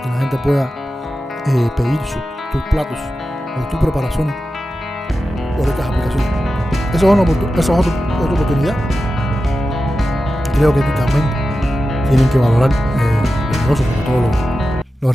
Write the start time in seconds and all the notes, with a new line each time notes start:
Already playing: B2 F#3 G#3 B3
0.21 E4
0.48 G#3
0.76 C#3
1.03 E3
1.30 G#3
1.57 E3
1.85 G#3
2.11 D#4
2.38 E4
2.66 G#3
2.92 C#3
3.20 E3
3.47 G#3
3.74 E3
4.02 G#3
4.28 D#4
4.55 E4
4.81 G#3
5.09 E1 E2, kick, floor tom
5.37 E1 B2
5.50 floor tom
5.64 E1 G#3, kick
5.91 E1 F#3, floor tom
6.18 E1 G#3, kick
6.31 floor tom
6.46 B3
6.58 mid tom
6.72 E1 E4, kick, snare, floor tom
7.00 E1 G#3
7.13 mid tom
7.27 E1 E2, kick, floor tom
7.54 E1 B2
7.67 floor tom
7.81 E1 G#3, kick, snare
8.08 E1 F#3, floor tom, mid tom
8.35 E1 G#3, kick
8.49 floor tom
8.63 E1 B3
8.77 mid tom
8.90 E1 E4, kick, snare, floor tom
9.17 C2 G#3, mid tom
9.31 mid tom
9.45 C#2 C#3, kick, floor tom
9.72 C#2 E3
9.86 floor tom
9.99 C#2 G#3, kick
10.26 C#2 E3, floor tom
10.54 C#2 G#3, kick
10.67 floor tom
10.81 D#4
10.95 mid tom
11.07 C#2 E4, kick, snare, floor tom
11.35 C#2 G#3
11.49 mid tom
11.62 C#2 C#3, kick, floor tom
11.90 C#2 E3
12.03 floor tom
12.16 C#2 G#3, kick, snare
12.43 C#2 E3, floor tom, mid tom
12.71 C#2 G#3, kick
12.85 floor tom
12.97 C#2 D#4
13.11 mid tom
13.24 C#2 E4, kick, snare, floor tom
13.51 D#2 G#3, snare
13.65 floor tom
13.79 E1 E2, kick, floor tom, splash
14.06 E1 B2
14.20 floor tom
14.33 E1 G#3, kick
14.60 E1 F#3, floor tom